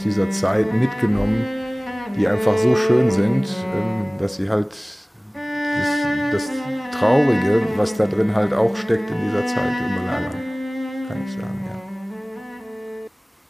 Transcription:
Already playing: G3
0.53 A3
0.71 B3
1.11 C4
1.86 B3
2.08 G3
2.26 A3
3.08 G3
3.48 F#3
5.35 D4
6.48 C4
6.85 B3
7.61 A3
7.98 G3
8.74 A3
9.12 B3
10.11 D4
10.30 C4
11.15 G3
11.63 F#3
11.87 G3
12.10 A3
12.36 B3
12.59 A3

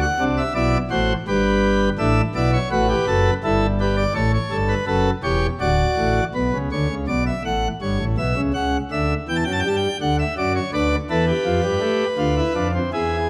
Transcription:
0.02 F#5
0.19 C2 C3 D4
0.38 E5
0.55 B1 B2 E4 D5
0.90 A1 A2 F#4 C5
1.27 G1 G2 G4 B4
1.99 A1 A2 D4 E5
2.35 B1 B2 E4 D5
2.53 C#5
2.71 A1 A2 F#4 B4
2.89 G4
3.07 F#1 F#2 A4
3.44 G1 G2 E4 A4
3.80 G4 B4
3.97 D5
4.14 A1 A2 A4 C#5
4.34 C#5
4.51 G1 G2 A4
4.68 B4
4.87 F#1 F#2 A4 B4
5.23 E1 E2 G4 C#5
5.60 D1 D2 F#4 D5
5.97 A1 A2
6.34 B1 B2 B4
6.53 C#2 C#3
6.72 D2 D3 C#5
6.89 C#2 C#3
7.08 B1 B2 D5
7.27 E5
7.45 A1 A2 F#5
7.82 G1 G2 C#5
8.00 A1 A2
8.18 B1 B2 E5
8.36 C#2 C#3
8.54 C#2 C#3 F#5
8.91 D2 D3 E5
9.28 E2 E3 G5
9.36 A5
9.45 F#2 F#3 G5
9.53 A5
9.60 G5
9.65 G2 G3 A5
9.76 G5
10.01 D2 D3 F#5
10.19 E5
10.37 F#2 F#3 D5
10.55 C#5
10.73 D2 D3 B4 D5
11.10 E2 E3 A4 B4
11.28 G4
11.45 F2 F3
11.63 G2 G3
11.81 A3
12.18 D2 D3 F4
12.37 E4
12.55 F2 F3 D4
12.74 C4
12.93 E2 E3 E4 G#4

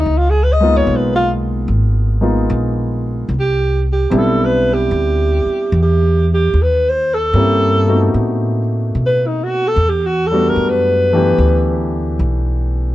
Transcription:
0.00 D#4
0.06 C#2
0.18 F4
0.30 G#4
0.43 B4
0.53 D#5
0.60 G#3 A#3 B3 D#4 F4
0.77 C#5
0.87 B1
0.96 B4
1.15 F4
1.68 G#1
2.21 G#3 A#3 B3 D#4 F4
2.50 A#1
3.29 C2
3.40 G4
3.92 G4
4.10 B1 G3 B3 C4 D4 E4
4.17 A4
4.45 B4
4.73 G4
4.91 D2
5.45 muted upright bass stroke
5.72 E2
5.82 G4
6.34 G4
6.54 D#2
6.62 B4
6.89 C5
7.14 A4
7.33 G2 A#3 C4 C#4 E4 G4
7.87 A3 B3 C4 D#4 F#4
8.14 A2
8.95 B2
9.06 B4
9.27 D#4
9.43 F#4
9.68 A4
9.76 E2
9.89 G4
10.06 F#4
10.27 A4
10.31 G3 A3 B3 D4 F#4
10.49 A#4
10.56 F#2
10.69 B4
11.13 E3 A3 B3 D4 G4
11.38 D2
12.19 B1

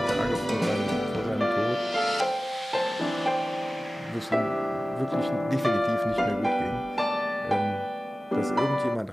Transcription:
Already playing: D3 G3 A3 B3 E4 F4 G4 B4 C5 D5 E5 B5
0.06 G1 D4 B4, kick, closed hi-hat
0.35 G1, closed hi-hat
0.49 A3
0.60 D4 G4 B4 G5, snare, closed hi-hat
0.75 closed hi-hat
0.88 G1 G3 A3 B3, kick, closed hi-hat
1.14 kick, crash, reverse cymbal
1.41 F4 D5
1.94 A4 F5
2.20 C5 G5, downlifter
2.73 C5 A5
2.99 E3 C4 D4
3.26 C5 G5
4.32 C4 D4 E4 G4 E5
5.12 E3 C4 D4
5.65 F4 D5
6.18 G3 B3 D4 B4 F5
6.45 B4 G5
6.98 D5 A5
7.51 B4 G5
8.31 G3 B3 D4
8.57 D5 B5

